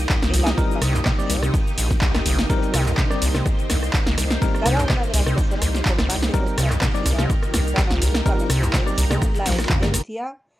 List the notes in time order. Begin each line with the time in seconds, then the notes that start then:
Already playing: A#3 D#4 G4 D#5
0.09 C2, kick, snare, clap, ride, cabasa
0.22 C2, snare, cabasa
0.34 C2, snare, open hi-hat, ride, cabasa
0.47 snare, cabasa
0.58 C2 G3 C4 D#4 A#4, kick, ride, cabasa
0.71 cabasa
0.82 C2 C3, cross-stick, open hi-hat, ride, cabasa
0.94 D#2, clap, cabasa
1.05 C3, kick, snare, clap, ride, cabasa
1.19 G3 C4 D#4 D5, cabasa
1.30 C2, open hi-hat, ride, cabasa
1.43 C3, cross-stick, cabasa
1.54 C2, kick, ride, cabasa
1.67 cabasa
1.78 A#1, open hi-hat, ride, cabasa
1.91 kick, snare, cabasa
2.01 C2, kick, snare, clap, ride, cabasa
2.15 C2, cross-stick, snare, cabasa
2.26 G1 C2, open hi-hat, ride, cabasa
2.38 A#1, snare, cabasa
2.50 C2 G3 C4 D#4 A#4 C5, kick, ride, cabasa
2.63 ride, cabasa
2.74 C2 C3, cross-stick, open hi-hat, ride, cabasa
2.86 D#2, clap, cabasa
2.97 C3, kick, snare, clap, ride, cabasa
3.10 G3 C4 D#4 D5, cross-stick, snare, cabasa
3.22 C2, open hi-hat, ride, cabasa
3.35 C3, cross-stick, snare, cabasa
3.46 C2, kick, cross-stick, ride, cabasa
3.59 ride, cabasa
3.70 C2 D#2, cross-stick, snare, open hi-hat, ride, cabasa
3.83 cross-stick, cabasa
3.93 C2, kick, snare, clap, ride, cabasa
4.06 C2, snare, cabasa
4.18 C2, cross-stick, snare, open hi-hat, ride, cabasa
4.31 snare, cabasa
4.42 C2 G3 C4 D#4 A#4, kick, ride, cabasa
4.55 cross-stick, cabasa
4.66 C2 C3, cross-stick, open hi-hat, ride, cabasa
4.78 D#2, clap, cabasa
4.89 C3, kick, cross-stick, snare, clap, ride, cabasa
5.03 cabasa
5.14 C2, open hi-hat, ride, cabasa
5.26 C3, cross-stick, cabasa
5.38 C2, kick, ride, cabasa
5.51 snare, cabasa
5.62 C2 D#2, cross-stick, open hi-hat, ride, cabasa
5.75 snare, cabasa
5.85 C2, kick, snare, clap, ride, cabasa
5.98 C2, cross-stick, snare, cabasa
6.10 C2, open hi-hat, ride, cabasa
6.23 snare, cabasa
6.34 C2 G3 C4 D#4 A#4, kick, cross-stick, ride, cabasa
6.47 ride, cabasa
6.58 C2 C3, cross-stick, open hi-hat, ride, cabasa
6.70 D#2, cross-stick, clap, cabasa
6.81 C3, kick, snare, clap, ride, cabasa
6.95 G3 C4 D#4 D5, snare, cabasa
7.06 C2, cross-stick, open hi-hat, ride, cabasa
7.19 C3, cross-stick, snare, cabasa
7.30 C2, kick, ride, cabasa
7.43 cross-stick, ride, cabasa
7.54 C2 D#2, cross-stick, snare, open hi-hat, ride, cabasa
7.67 cabasa
7.77 C2, kick, cross-stick, snare, clap, ride, cabasa
7.91 C2, snare, cabasa
8.02 C2, snare, open hi-hat, ride, cabasa
8.15 cross-stick, snare, cabasa
8.26 C2 G3 C4 D#4 A#4, kick, ride, cabasa
8.39 cabasa
8.50 C2 C3, cross-stick, open hi-hat, ride, cabasa
8.62 D#2, clap, cabasa
8.73 C3, kick, snare, clap, ride, cabasa
8.86 G3 C4 D#4 D5, cross-stick, cabasa
8.98 C2, open hi-hat, ride, cabasa
9.10 C3, cross-stick, snare, cabasa
9.22 C2, kick, cross-stick, ride, cabasa
9.35 snare, cabasa
9.46 A#1 C2, snare, open hi-hat, high tom, ride, cabasa
9.52 snare, ride
9.59 cross-stick, snare, ride, cabasa
9.64 snare, ride
9.69 F2, kick, clap, mid tom, cabasa
9.83 G2, cross-stick, snare, mid tom, cabasa
9.94 G1 C2, cross-stick, open hi-hat, ride, cabasa